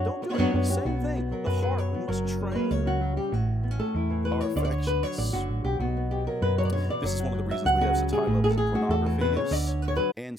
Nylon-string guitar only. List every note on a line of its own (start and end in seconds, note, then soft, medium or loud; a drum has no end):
0.00 0.22 D4 medium
0.00 0.22 F#4 medium
0.00 0.22 C#5 medium
0.22 muted nylon-string guitar stroke medium
0.29 0.32 B3 medium
0.29 0.33 D4 medium
0.29 0.33 F#4 medium
0.29 0.34 C#5 medium
0.33 0.37 B3 medium
0.33 0.38 D4 medium
0.33 0.38 F#4 medium
0.33 0.38 C#5 medium
0.38 0.53 F#3 medium
0.38 0.52 B3 medium
0.38 0.53 D4 medium
0.38 0.54 F#4 medium
0.38 0.54 C#5 medium
0.53 0.68 B3 medium
0.53 0.69 D4 medium
0.53 0.69 F#4 medium
0.53 0.68 C#5 medium
0.69 0.85 D4 soft
0.69 0.85 F#4 medium
0.69 0.85 G4 medium
0.69 0.84 C#5 medium
0.85 2.07 B2 medium
0.85 1.31 F#3 medium
0.85 1.00 B3 medium
0.85 1.32 F#4 medium
1.01 1.16 B3 soft
1.17 1.93 B3 medium
1.31 1.61 F#3 medium
1.31 1.78 A#4 medium
1.46 1.61 B4 loud
1.62 2.07 F#3 medium
1.62 1.78 B4 medium
1.78 2.08 C#5 medium
1.94 2.09 B3 soft
2.08 3.00 F#3 medium
2.08 2.51 A#4 medium
2.24 2.40 C#4 soft
2.40 3.31 C#4 medium
2.52 3.01 A#3 medium
2.52 2.71 B4 medium
2.52 2.55 C#5 medium
2.71 3.17 C#5 medium
2.86 3.30 C#3 medium
2.86 3.17 F#4 medium
3.01 3.16 F#3 medium
3.16 3.32 G3 medium
3.16 3.34 G4 medium
3.32 4.54 A2 medium
3.32 3.95 F#4 medium
3.63 3.71 B3 medium
3.71 4.56 C#4 soft
3.79 4.55 A3 medium
3.79 4.25 A4 medium
3.96 4.55 E4 medium
4.10 4.54 E3 medium
4.25 4.41 B4 medium
4.41 4.56 C#5 medium
4.56 5.32 D3 medium
4.56 4.64 C#5 medium
4.56 4.60 D5 loud
4.65 4.71 D5 loud
4.72 4.87 C#5 loud
4.87 5.03 B4 loud
5.03 6.27 F#3 medium
5.03 5.18 C#5 medium
5.18 5.65 D5 loud
5.33 5.78 D3 medium
5.33 5.64 F#4 loud
5.65 5.80 G4 loud
5.80 7.02 B2 medium
5.80 6.11 F#4 medium
5.97 7.05 B3 soft
6.11 6.27 G4 medium
6.27 6.57 F#3 medium
6.27 6.73 A#4 medium
6.42 6.58 B4 loud
6.58 6.73 F#3 medium
6.58 6.64 C#5 loud
6.65 6.72 D5 medium
6.72 6.88 D3 medium
6.72 6.89 C#5 loud
6.89 7.04 E3 medium
6.89 7.05 D5 loud
7.03 7.95 F#3 medium
7.03 7.82 C#5 medium
7.20 7.33 F#4 soft
7.34 7.48 F#4 medium
7.50 7.80 F#4 medium
7.50 7.66 E5 loud
7.66 8.12 F#5 loud
7.81 8.27 C#3 medium
7.81 8.28 F#4 loud
7.96 8.11 F#3 medium
8.12 8.27 G3 medium
8.12 8.43 G#4 loud
8.27 9.20 A2 medium
8.44 8.50 G#4 loud
8.50 8.57 A4 medium
8.58 8.90 G#4 loud
8.74 9.49 A3 medium
8.74 9.21 F#4 loud
8.91 9.05 A4 loud
9.05 9.35 E3 medium
9.05 9.21 A4 loud
9.20 9.36 B2 medium
9.20 9.36 B4 loud
9.36 9.51 C#3 medium
9.36 9.52 C#5 loud
9.51 10.11 D3 medium
9.51 9.67 D5 loud
9.67 9.82 C#5 medium
9.82 9.88 B4 loud
9.88 9.95 C#5 medium
9.96 10.11 F#3 medium
9.96 10.12 B4 loud